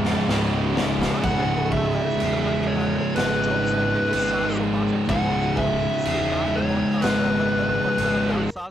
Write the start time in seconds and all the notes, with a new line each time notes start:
Already playing: E1 C#2 G#2 C#3
0.05 snare
0.26 C#1 C#2 G#2 C#3, snare
0.74 C#2 G#2 C#3, snare
0.78 C#2
1.02 snare
1.22 C#1 C#2 G#2 C#3 F#5, kick, crash
1.72 E5, kick
2.20 E1, crash
2.67 C#5
3.16 G#1 B4, snare, crash
4.13 G#1, crash
5.07 C#1 C#2 G#2 C#3 F#5, kick, crash
5.57 E5, kick
6.05 E1, crash
6.55 C#5
7.02 G#1 B4, snare, crash
7.98 G#1, crash